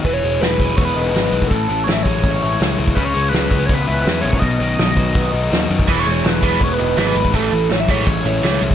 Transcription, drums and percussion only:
0.05 kick medium
0.05 open hi-hat soft
0.24 open hi-hat soft
0.41 snare medium
0.41 open hi-hat medium
0.60 kick medium
0.60 open hi-hat soft
0.78 kick medium
0.78 open hi-hat medium
0.97 open hi-hat soft
1.15 snare medium
1.15 open hi-hat soft
1.33 open hi-hat soft
1.42 kick medium
1.51 kick medium
1.51 open hi-hat medium
1.70 open hi-hat soft
1.88 snare loud
1.88 open hi-hat medium
2.06 kick medium
2.06 open hi-hat soft
2.24 kick medium
2.24 open hi-hat medium
2.42 open hi-hat soft
2.61 snare medium
2.61 open hi-hat medium
2.79 open hi-hat soft
2.88 kick medium
2.97 kick medium
2.97 open hi-hat medium
3.15 open hi-hat soft
3.33 snare medium
3.33 open hi-hat medium
3.51 kick medium
3.51 open hi-hat soft
3.69 kick loud
3.69 open hi-hat medium
3.88 open hi-hat soft
4.06 snare medium
4.06 open hi-hat medium
4.24 open hi-hat soft
4.33 kick medium
4.42 kick medium
4.42 open hi-hat medium
4.60 open hi-hat soft
4.78 snare medium
4.78 open hi-hat medium
4.96 kick medium
4.96 open hi-hat soft
5.15 kick medium
5.15 open hi-hat medium
5.34 open hi-hat soft
5.52 snare medium
5.52 open hi-hat medium
5.71 open hi-hat soft
5.79 kick medium
5.88 kick medium
5.88 crash medium
6.07 open hi-hat soft
6.25 snare loud
6.25 open hi-hat medium
6.43 kick medium
6.43 open hi-hat soft
6.61 kick loud
6.61 open hi-hat medium
6.79 open hi-hat soft
6.97 snare medium
6.97 open hi-hat medium
7.15 open hi-hat soft
7.25 kick medium
7.34 kick medium
7.34 open hi-hat medium
7.52 open hi-hat soft
7.70 snare loud
7.70 open hi-hat medium
7.88 kick medium
7.88 open hi-hat soft
8.07 kick loud
8.07 open hi-hat medium
8.25 open hi-hat soft
8.44 snare medium
8.44 open hi-hat medium
8.62 open hi-hat soft
8.71 kick medium

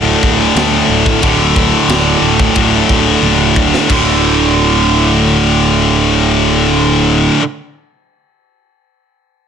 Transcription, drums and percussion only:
0.23 kick medium
0.56 snare loud
0.56 ride bell medium
1.06 kick medium
1.23 kick loud
1.23 ride bell medium
1.56 kick medium
1.89 snare loud
1.89 ride bell medium
2.40 kick medium
2.56 kick loud
2.56 ride bell medium
2.89 kick medium
3.23 high tom medium
3.56 kick medium
3.74 snare medium
3.90 kick loud
3.90 crash medium

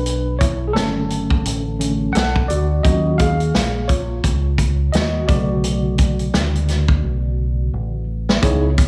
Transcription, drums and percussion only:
0.06 closed hi-hat medium
0.41 kick medium
0.41 closed hi-hat medium
0.76 snare medium
0.76 closed hi-hat medium
1.10 closed hi-hat medium
1.30 kick medium
1.45 closed hi-hat medium
1.81 closed hi-hat medium
2.15 snare loud
2.15 closed hi-hat medium
2.36 kick medium
2.50 closed hi-hat medium
2.85 kick loud
2.85 closed hi-hat medium
3.19 kick medium
3.19 closed hi-hat medium
3.40 closed hi-hat soft
3.55 snare loud
3.55 closed hi-hat medium
3.89 kick medium
3.89 closed hi-hat medium
4.24 kick medium
4.24 closed hi-hat medium
4.58 kick medium
4.58 closed hi-hat medium
4.93 snare loud
4.93 closed hi-hat medium
5.28 kick loud
5.28 closed hi-hat medium
5.64 closed hi-hat medium
5.98 kick medium
5.98 closed hi-hat medium
6.19 closed hi-hat soft
6.34 snare medium
6.34 closed hi-hat medium
6.55 closed hi-hat soft
6.68 snare soft
6.68 closed hi-hat medium
6.88 kick medium
8.29 snare medium
8.43 kick loud
8.43 closed hi-hat medium
8.78 kick medium
8.78 closed hi-hat medium

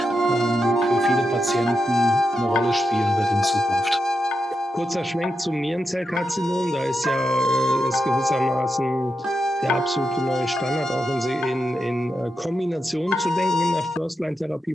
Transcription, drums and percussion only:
0.82 high woodblock soft
1.68 high woodblock soft
2.56 high woodblock medium
3.43 low woodblock soft
4.31 high woodblock medium
5.24 high woodblock soft
5.24 low woodblock soft
6.17 high woodblock medium
7.06 low woodblock soft
7.94 high woodblock soft
9.70 high woodblock medium
10.57 low woodblock soft
11.43 high woodblock medium
13.12 high woodblock medium

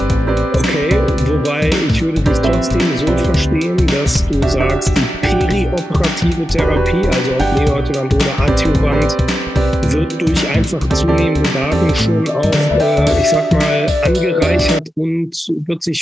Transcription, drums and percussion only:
0.00 closed hi-hat soft
0.10 kick loud
0.10 closed hi-hat medium
0.37 closed hi-hat medium
0.54 kick loud
0.54 closed hi-hat soft
0.64 snare loud
0.64 closed hi-hat medium
0.91 kick medium
0.91 closed hi-hat medium
1.08 kick medium
1.08 closed hi-hat medium
1.18 closed hi-hat medium
1.45 closed hi-hat medium
1.62 kick loud
1.62 closed hi-hat medium
1.72 snare loud
1.72 closed hi-hat medium
1.90 kick medium
1.99 closed hi-hat medium
2.16 closed hi-hat medium
2.26 kick loud
2.26 closed hi-hat medium
2.53 closed hi-hat medium
2.70 closed hi-hat medium
2.80 snare loud
2.80 closed hi-hat medium
3.07 closed hi-hat medium
3.25 kick medium
3.25 closed hi-hat medium
3.34 kick medium
3.34 closed hi-hat medium
3.61 closed hi-hat medium
3.78 kick loud
3.78 closed hi-hat medium
3.88 snare loud
3.88 closed hi-hat medium
4.06 kick medium
4.15 kick loud
4.15 closed hi-hat medium
4.33 closed hi-hat medium
4.42 kick loud
4.42 closed hi-hat medium
4.70 closed hi-hat medium
4.87 kick medium
4.87 closed hi-hat medium
4.96 snare loud
4.96 clap medium
4.96 closed hi-hat medium
5.23 kick medium
5.23 closed hi-hat medium
5.41 kick medium
5.41 closed hi-hat medium
5.51 closed hi-hat medium
5.78 closed hi-hat medium
5.95 kick loud
5.95 closed hi-hat medium
6.04 snare loud
6.04 clap medium
6.04 closed hi-hat medium
6.22 kick medium
6.32 closed hi-hat medium
6.49 closed hi-hat soft
6.59 kick loud
6.59 closed hi-hat medium
6.86 closed hi-hat medium
7.03 closed hi-hat soft
7.13 snare loud
7.13 clap medium
7.13 closed hi-hat medium
7.40 open hi-hat medium
7.57 kick medium
7.57 closed hi-hat soft
7.67 kick loud
7.67 closed hi-hat medium
7.94 closed hi-hat medium
8.11 kick loud
8.11 closed hi-hat medium
8.20 snare loud
8.20 clap medium
8.20 closed hi-hat medium
8.38 kick medium
8.48 kick medium
8.48 closed hi-hat medium
8.65 closed hi-hat medium
8.75 kick loud
8.75 closed hi-hat medium
9.02 closed hi-hat medium
9.19 kick loud
9.19 closed hi-hat medium
9.29 snare loud
9.29 clap medium
9.29 closed hi-hat medium
9.56 kick medium
9.56 open hi-hat medium
9.73 kick medium
9.73 closed hi-hat soft
9.83 closed hi-hat medium
10.10 closed hi-hat medium
10.27 kick loud
10.27 closed hi-hat medium
10.37 snare loud
10.37 clap medium
10.37 closed hi-hat medium
10.54 kick medium
10.64 closed hi-hat medium
10.81 closed hi-hat soft
10.91 kick loud
10.91 closed hi-hat medium
11.18 closed hi-hat medium
11.35 closed hi-hat soft
11.45 snare loud
11.45 clap medium
11.45 closed hi-hat medium
11.72 open hi-hat medium
11.89 kick medium
11.89 closed hi-hat medium
11.99 clap medium
11.99 closed hi-hat medium
12.26 closed hi-hat medium
12.43 closed hi-hat medium
12.53 snare loud
12.53 clap medium
12.53 closed hi-hat medium
12.80 open hi-hat medium
12.97 closed hi-hat soft
13.07 kick loud
13.07 closed hi-hat medium
13.07 crash medium
13.07 tambourine medium
13.34 closed hi-hat medium
13.51 kick loud
13.51 closed hi-hat medium
13.61 snare loud
13.61 clap medium
13.61 closed hi-hat medium
13.61 tambourine medium
13.88 kick medium
13.88 open hi-hat medium
13.88 tambourine medium
14.05 kick medium
14.05 closed hi-hat medium
14.15 closed hi-hat medium
14.15 tambourine medium
14.42 closed hi-hat medium
14.42 tambourine medium
14.59 kick loud
14.59 closed hi-hat medium
14.69 snare loud
14.69 clap medium
14.69 closed hi-hat medium
14.69 tambourine loud

